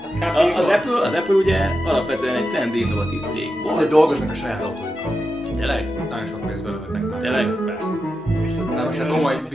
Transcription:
Already playing: french horn section A#3 D#4
0.05 violin section A#5
0.14 double bass section G#1, cello section G#2, french horn section G#3, violin section B5
0.49 violin section G#5
0.58 viola section G#3 D#4, violin section B4 D#5 A#5
0.74 violin section B5
0.83 violin section A#5
1.03 viola section G#3 D#4, violin section B4 D#5 B5
1.48 double bass section E1, cello section E2, french horn section E4, violin section B5
1.93 viola section G#3 G#4, violin section B4 E5
2.14 violin section C#6
2.35 viola section G#3 G#4, violin section B4 E5 B5
2.81 double bass section F#1, cello section F#2, french horn section A3 D#4, violin section D#6
3.25 viola section A3 F#4, violin section A4 D#5 B5
3.70 viola section A3 F#4, violin section A4 D#5
4.08 violin section F#5
4.16 double bass section G#1, cello section G#2, french horn section B3 E4, violin section B5
4.28 violin section A5
4.39 violin section G#5
4.60 viola section G#3 E4, violin section B4 E5 A5
4.74 violin section G#5
4.83 violin section F#5
4.96 violin section E5
5.05 double bass section A1, cello section A2, viola section E3 E4, french horn section C#4, violin section A4 C#5 D#5
5.44 violin section C#5
5.51 double bass section B1, cello section B2, french horn section G#3, violin section B4
5.97 cello section D#3, viola section E3 E4, violin section G#4 B4
6.20 cello section E3
6.43 double bass section B1, cello section D#3, french horn section F#3 D#4, viola section F#3 D#4, violin section F#4 B4
6.66 cello section C#3 G3, clarinet G4
6.89 double bass section E2, cello section G#3, clarinet G#4
7.00 cello section A3, clarinet A4
7.11 cello section B3, clarinet B4
7.35 viola section G#3 E4, cello section G#3, clarinet G#4, violin section B4 E5 G#5
7.46 cello section A3, clarinet A4
7.57 cello section G#3, clarinet G#4
7.79 cello section F#3, viola section G#3 E4, clarinet F#4, violin section E5 G#5
7.91 cello section E3, clarinet E4
8.02 cello section D#3, clarinet D#4
8.24 double bass section G#1, cello section E3, clarinet E4, violin section E5
8.58 cello section F#3, clarinet F#4
8.69 cello section E3, viola section B3 E4, clarinet E4, violin section C#5 E5 G#5
9.14 viola section B3 E4, violin section B4 E5 G#5

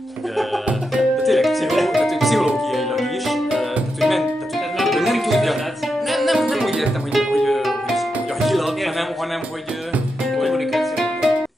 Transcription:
Already playing: oud C4
0.16 frame drum
0.42 frame drum
0.67 riq, darbuka dum, frame drum
0.81 riq
0.92 oud C4, pan flute C5, riq, darbuka tek, frame drum
1.19 riq
1.44 oud D#4, pan flute D#5
1.69 oud F4, pan flute F5, riq, darbuka tek, frame drum
1.94 oud D#4, riq, darbuka tek, frame drum
2.09 riq, darbuka ka
2.20 oud D4, pan flute D5, riq, darbuka dum, frame drum
2.35 riq
2.42 pan flute D#5
2.48 pan flute D5, riq, frame drum
2.73 oud C4, pan flute C5, riq
2.98 oud B3, pan flute B4, darbuka ka
3.24 oud D4, pan flute D5, riq, darbuka tek, frame drum
3.51 oud D#4, riq, darbuka tek, frame drum
3.64 riq, darbuka ka
3.76 riq, frame drum, darbuka dum
3.89 riq
4.01 oud D#4, pan flute D#5, riq, darbuka tek, frame drum
4.28 riq
4.53 oud F4, pan flute F5
4.79 oud G4, pan flute G5, riq, darbuka tek, frame drum
4.86 oud G#4
4.92 oud G4
5.05 oud F4, pan flute F5, riq, darbuka tek, frame drum
5.18 riq, darbuka ka
5.31 oud D#4, pan flute D#5, riq, frame drum, darbuka dum
5.45 riq
5.56 riq, darbuka tek, frame drum
5.83 oud D4, pan flute D5, riq
6.08 oud C4, pan flute C5, riq
6.33 oud D#4, pan flute D#5, riq, darbuka tek, frame drum
6.46 riq, darbuka ka
6.54 oud G#4
6.59 oud G4, riq, darbuka tek, frame drum
6.73 riq, darbuka ka
6.85 riq, darbuka dum, frame drum
7.00 riq
7.10 pan flute G#5, riq, darbuka tek, frame drum
7.15 oud G#4
7.38 riq
7.62 oud G4, darbuka ka
7.87 oud F4, pan flute F5, riq, darbuka tek, frame drum
8.13 pan flute F5, riq, darbuka tek, frame drum
8.26 riq, darbuka ka
8.38 oud D#4, pan flute D#5, riq, darbuka dum, frame drum
8.55 riq
8.64 riq, darbuka tek
8.93 riq
9.16 darbuka ka
9.41 riq, darbuka tek, frame drum
9.68 riq, darbuka tek, frame drum
9.81 riq, darbuka ka
9.93 riq, frame drum, darbuka dum
10.08 riq
10.19 oud C4, pan flute C5, riq, darbuka tek, frame drum
10.46 riq
10.71 oud D#4, pan flute D#5, darbuka ka
10.96 oud F4, pan flute F5, riq, darbuka tek, frame drum
11.22 oud D#4, riq, darbuka tek, frame drum
11.36 riq

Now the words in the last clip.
Uh, de tényleg pszicholó, tehát, hogy pszichológiailag is, uh, tehát hogy, men, tehát, hogy, Tehát hogy nem kicsit a tudja, nem, nem, nem úgy értem, hogy, hogy, hogy, az, hogy agilag, Értem. hanem, hanem hogy, A hogy kommunikációban.